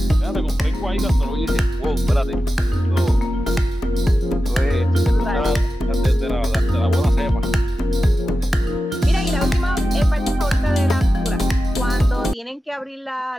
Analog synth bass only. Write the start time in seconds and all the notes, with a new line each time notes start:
Already playing: F1
0.35 F1
0.73 F1
1.09 F1
1.48 F1
1.84 F1
2.33 F1
2.72 F2
3.08 F1
3.46 F1
3.82 F1
4.31 F1
4.70 F2
5.06 F1
5.44 F1
5.80 F1
6.30 F1
6.69 F2
7.04 F1
7.43 F1
7.79 F1
8.28 F1
8.67 F1
9.03 F1
9.41 F1
9.77 F1
10.27 F1
10.65 F2
11.01 F1
11.40 F1
11.75 F1
12.25 F1